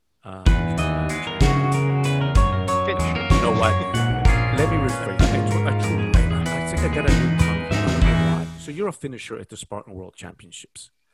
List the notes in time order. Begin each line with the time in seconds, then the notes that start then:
0.46 E2 B4, kick, closed hi-hat
0.77 D#2 E3 D#5, closed hi-hat
1.09 G#3 B4, closed hi-hat
1.27 A#4
1.40 C#3 F#4, kick, snare, closed hi-hat
1.72 A#4, closed hi-hat
1.90 F#4
2.04 E2 B4, closed hi-hat
2.21 A#4
2.35 F#2 C#5, kick, closed hi-hat
2.53 A#4
2.68 F#3 C#5, closed hi-hat
2.99 E2 G#3, closed hi-hat
3.15 A#3 A#4
3.30 E2 F#3 C#5, kick, snare, closed hi-hat
3.62 F#2 C#5, closed hi-hat
3.94 G#2 A#2 F#5, closed hi-hat
4.09 B1
4.25 A#1 A#2 A#3 C#4 F4 G#4 A#4, kick, closed hi-hat
4.57 G#1 A#3 C#5, closed hi-hat
4.88 C#4 B4, closed hi-hat
5.06 A#4
5.19 G#2 A#2 F4, kick, snare, closed hi-hat
5.50 G#2 A#4, closed hi-hat
5.68 F4
5.82 F2 A#4, closed hi-hat
5.99 G#4
6.14 E2 B4, kick, closed hi-hat
6.30 G#4
6.45 E3 B4, closed hi-hat
6.77 D#2 G#3, closed hi-hat
6.93 G#4
7.08 E3 D#4 B4, kick, snare, closed hi-hat
7.39 E2 A#4 B4, closed hi-hat
7.71 G#2 D#4 E5, snare
7.87 E2, snare
8.01 E2 E3 G#3 E4, kick, open hi-hat
8.06 D#4 A#4